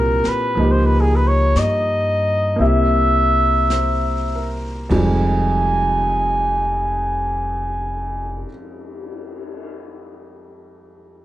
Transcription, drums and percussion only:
0, 0, Header, 1, 3, 480
1, 0, Start_track
1, 0, Key_signature, -4, "minor"
1, 0, Tempo, 977199
1, 285, Time_signature, 4, 2, 24, 8
1, 771, Tempo, 1039861
1, 1251, Tempo, 1109057
1, 1731, Tempo, 1200000
1, 2211, Tempo, 1242236
1, 4656, End_track
2, 0, Start_track
2, 0, Title_t, "Cymbal swell"
2, 2537, Note_on_c, 9, 59, 31
2, 4039, Note_off_c, 9, 59, 0
2, 4656, End_track
3, 0, Start_track
3, 0, Title_t, "Drums"
3, 117, Note_on_c, 9, 38, 22
3, 167, Note_off_c, 9, 38, 0
3, 279, Note_on_c, 9, 25, 27
3, 765, Note_on_c, 9, 38, 37
3, 765, Note_on_c, 9, 44, 41
3, 811, Note_off_c, 9, 38, 0
3, 811, Note_off_c, 9, 44, 0
3, 1245, Note_off_c, 9, 25, 0
3, 1245, Note_on_c, 9, 25, 31
3, 1723, Note_on_c, 9, 38, 35
3, 1723, Note_on_c, 9, 44, 41
3, 1763, Note_off_c, 9, 38, 0
3, 1763, Note_off_c, 9, 44, 0
3, 2205, Note_on_c, 9, 51, 45
3, 2206, Note_on_c, 9, 36, 39
3, 2244, Note_off_c, 9, 51, 0
3, 2245, Note_off_c, 9, 36, 0
3, 2601, Note_off_c, 9, 25, 0
3, 4656, End_track
0, 0, End_of_file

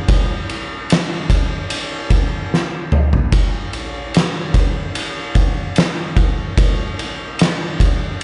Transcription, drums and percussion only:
0, 0, Header, 1, 2, 480
1, 0, Start_track
1, 0, Tempo, 813008
1, 49, Time_signature, 4, 2, 24, 8
1, 4864, End_track
2, 0, Start_track
2, 0, Title_t, "Drums"
2, 49, Note_on_c, 9, 51, 89
2, 51, Note_on_c, 9, 36, 109
2, 108, Note_off_c, 9, 51, 0
2, 110, Note_off_c, 9, 36, 0
2, 292, Note_on_c, 9, 51, 67
2, 351, Note_off_c, 9, 51, 0
2, 531, Note_on_c, 9, 51, 101
2, 545, Note_on_c, 9, 38, 107
2, 590, Note_off_c, 9, 51, 0
2, 605, Note_off_c, 9, 38, 0
2, 766, Note_on_c, 9, 36, 80
2, 768, Note_on_c, 9, 51, 74
2, 825, Note_off_c, 9, 36, 0
2, 827, Note_off_c, 9, 51, 0
2, 1004, Note_on_c, 9, 51, 92
2, 1063, Note_off_c, 9, 51, 0
2, 1242, Note_on_c, 9, 51, 67
2, 1243, Note_on_c, 9, 36, 79
2, 1301, Note_off_c, 9, 51, 0
2, 1302, Note_off_c, 9, 36, 0
2, 1499, Note_on_c, 9, 38, 61
2, 1558, Note_off_c, 9, 38, 0
2, 1724, Note_on_c, 9, 45, 87
2, 1783, Note_off_c, 9, 45, 0
2, 1848, Note_on_c, 9, 43, 84
2, 1907, Note_off_c, 9, 43, 0
2, 1963, Note_on_c, 9, 36, 107
2, 1964, Note_on_c, 9, 51, 93
2, 2022, Note_off_c, 9, 36, 0
2, 2023, Note_off_c, 9, 51, 0
2, 2203, Note_on_c, 9, 51, 69
2, 2262, Note_off_c, 9, 51, 0
2, 2446, Note_on_c, 9, 51, 89
2, 2460, Note_on_c, 9, 38, 108
2, 2505, Note_off_c, 9, 51, 0
2, 2519, Note_off_c, 9, 38, 0
2, 2682, Note_on_c, 9, 36, 83
2, 2683, Note_on_c, 9, 51, 67
2, 2741, Note_off_c, 9, 36, 0
2, 2742, Note_off_c, 9, 51, 0
2, 2923, Note_on_c, 9, 51, 85
2, 2983, Note_off_c, 9, 51, 0
2, 3159, Note_on_c, 9, 51, 66
2, 3161, Note_on_c, 9, 36, 82
2, 3218, Note_off_c, 9, 51, 0
2, 3220, Note_off_c, 9, 36, 0
2, 3400, Note_on_c, 9, 51, 88
2, 3414, Note_on_c, 9, 38, 112
2, 3459, Note_off_c, 9, 51, 0
2, 3473, Note_off_c, 9, 38, 0
2, 3640, Note_on_c, 9, 36, 86
2, 3641, Note_on_c, 9, 51, 62
2, 3699, Note_off_c, 9, 36, 0
2, 3700, Note_off_c, 9, 51, 0
2, 3882, Note_on_c, 9, 36, 115
2, 3885, Note_on_c, 9, 51, 82
2, 3941, Note_off_c, 9, 36, 0
2, 3944, Note_off_c, 9, 51, 0
2, 4128, Note_on_c, 9, 51, 64
2, 4187, Note_off_c, 9, 51, 0
2, 4364, Note_on_c, 9, 51, 97
2, 4378, Note_on_c, 9, 38, 113
2, 4423, Note_off_c, 9, 51, 0
2, 4437, Note_off_c, 9, 38, 0
2, 4606, Note_on_c, 9, 36, 85
2, 4609, Note_on_c, 9, 51, 66
2, 4665, Note_off_c, 9, 36, 0
2, 4668, Note_off_c, 9, 51, 0
2, 4864, End_track
0, 0, End_of_file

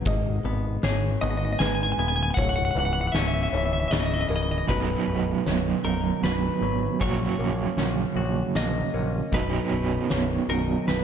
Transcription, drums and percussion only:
0, 0, Header, 1, 2, 480
1, 0, Start_track
1, 0, Key_signature, 5, "major"
1, 0, Tempo, 773196
1, 40, Time_signature, 3, 2, 24, 8
1, 6847, End_track
2, 0, Start_track
2, 0, Title_t, "Drums"
2, 34, Note_on_c, 9, 42, 63
2, 37, Note_on_c, 9, 36, 98
2, 96, Note_off_c, 9, 42, 0
2, 100, Note_off_c, 9, 36, 0
2, 516, Note_on_c, 9, 38, 79
2, 516, Note_on_c, 9, 42, 62
2, 578, Note_off_c, 9, 38, 0
2, 578, Note_off_c, 9, 42, 0
2, 994, Note_on_c, 9, 38, 77
2, 994, Note_on_c, 9, 42, 62
2, 1056, Note_off_c, 9, 38, 0
2, 1056, Note_off_c, 9, 42, 0
2, 1473, Note_on_c, 9, 36, 101
2, 1474, Note_on_c, 9, 42, 63
2, 1535, Note_off_c, 9, 36, 0
2, 1536, Note_off_c, 9, 42, 0
2, 1953, Note_on_c, 9, 38, 79
2, 1953, Note_on_c, 9, 42, 69
2, 2015, Note_off_c, 9, 38, 0
2, 2015, Note_off_c, 9, 42, 0
2, 2437, Note_on_c, 9, 38, 80
2, 2437, Note_on_c, 9, 42, 70
2, 2499, Note_off_c, 9, 38, 0
2, 2499, Note_off_c, 9, 42, 0
2, 2912, Note_on_c, 9, 36, 78
2, 2913, Note_on_c, 9, 42, 47
2, 2974, Note_off_c, 9, 36, 0
2, 2975, Note_off_c, 9, 42, 0
2, 3393, Note_on_c, 9, 38, 64
2, 3393, Note_on_c, 9, 42, 44
2, 3455, Note_off_c, 9, 38, 0
2, 3455, Note_off_c, 9, 42, 0
2, 3873, Note_on_c, 9, 38, 63
2, 3873, Note_on_c, 9, 42, 45
2, 3935, Note_off_c, 9, 38, 0
2, 3935, Note_off_c, 9, 42, 0
2, 4350, Note_on_c, 9, 42, 45
2, 4352, Note_on_c, 9, 36, 79
2, 4412, Note_off_c, 9, 42, 0
2, 4414, Note_off_c, 9, 36, 0
2, 4830, Note_on_c, 9, 38, 67
2, 4830, Note_on_c, 9, 42, 49
2, 4892, Note_off_c, 9, 38, 0
2, 4892, Note_off_c, 9, 42, 0
2, 5310, Note_on_c, 9, 38, 66
2, 5310, Note_on_c, 9, 42, 51
2, 5372, Note_off_c, 9, 38, 0
2, 5372, Note_off_c, 9, 42, 0
2, 5787, Note_on_c, 9, 42, 50
2, 5790, Note_on_c, 9, 36, 83
2, 5849, Note_off_c, 9, 42, 0
2, 5853, Note_off_c, 9, 36, 0
2, 6271, Note_on_c, 9, 38, 66
2, 6271, Note_on_c, 9, 42, 50
2, 6333, Note_off_c, 9, 38, 0
2, 6333, Note_off_c, 9, 42, 0
2, 6754, Note_on_c, 9, 38, 66
2, 6754, Note_on_c, 9, 42, 49
2, 6816, Note_off_c, 9, 38, 0
2, 6816, Note_off_c, 9, 42, 0
2, 6847, End_track
0, 0, End_of_file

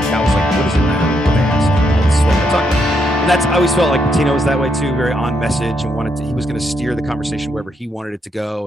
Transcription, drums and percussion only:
0, 0, Header, 1, 2, 480
1, 0, Start_track
1, 0, Key_signature, -1, "minor"
1, 0, Tempo, 501672
1, 248, Time_signature, 4, 2, 24, 8
1, 1697, Tempo, 544465
1, 7428, End_track
2, 0, Start_track
2, 0, Title_t, "Drums"
2, 19, Note_on_c, 9, 42, 72
2, 115, Note_off_c, 9, 42, 0
2, 251, Note_on_c, 9, 36, 98
2, 254, Note_on_c, 9, 38, 51
2, 347, Note_off_c, 9, 36, 0
2, 349, Note_off_c, 9, 38, 0
2, 485, Note_on_c, 9, 38, 52
2, 581, Note_off_c, 9, 38, 0
2, 720, Note_on_c, 9, 48, 60
2, 721, Note_on_c, 9, 36, 102
2, 815, Note_off_c, 9, 48, 0
2, 816, Note_off_c, 9, 36, 0
2, 960, Note_on_c, 9, 48, 67
2, 1055, Note_off_c, 9, 48, 0
2, 1203, Note_on_c, 9, 36, 99
2, 1205, Note_on_c, 9, 47, 70
2, 1299, Note_off_c, 9, 36, 0
2, 1301, Note_off_c, 9, 47, 0
2, 1323, Note_on_c, 9, 47, 61
2, 1419, Note_off_c, 9, 47, 0
2, 1448, Note_on_c, 9, 45, 70
2, 1544, Note_off_c, 9, 45, 0
2, 1568, Note_on_c, 9, 45, 62
2, 1664, Note_off_c, 9, 45, 0
2, 1691, Note_on_c, 9, 45, 78
2, 1695, Note_on_c, 9, 36, 92
2, 1780, Note_off_c, 9, 45, 0
2, 1783, Note_off_c, 9, 36, 0
2, 1808, Note_on_c, 9, 43, 71
2, 1896, Note_off_c, 9, 43, 0
2, 1927, Note_on_c, 9, 43, 75
2, 2015, Note_off_c, 9, 43, 0
2, 2047, Note_on_c, 9, 43, 75
2, 2136, Note_off_c, 9, 43, 0
2, 2166, Note_on_c, 9, 36, 96
2, 2170, Note_on_c, 9, 38, 72
2, 2255, Note_off_c, 9, 36, 0
2, 2258, Note_off_c, 9, 38, 0
2, 2525, Note_on_c, 9, 49, 80
2, 2527, Note_on_c, 9, 36, 87
2, 2613, Note_off_c, 9, 49, 0
2, 2616, Note_off_c, 9, 36, 0
2, 7428, End_track
0, 0, End_of_file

